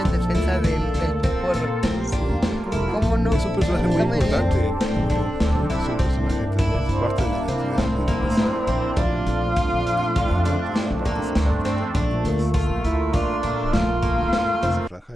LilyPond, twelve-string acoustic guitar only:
\new Staff \with { instrumentName = "Twelve-string acoustic guitar" } { \time 5/4 \key c \mixolydian \tempo 4 = 101 r8 e'8 d'4 c'4 c'8 d'4 e'8 | r8 e'8 d'4 c'4 c'8 d'4 e'8 | c'4 e'4 e'8 c'4 bes4 c'8 | d'4 f'4 f'8 d'4 bes4 c'8 |
d'4 f'4 f'8 d'4 bes4 c'8 | }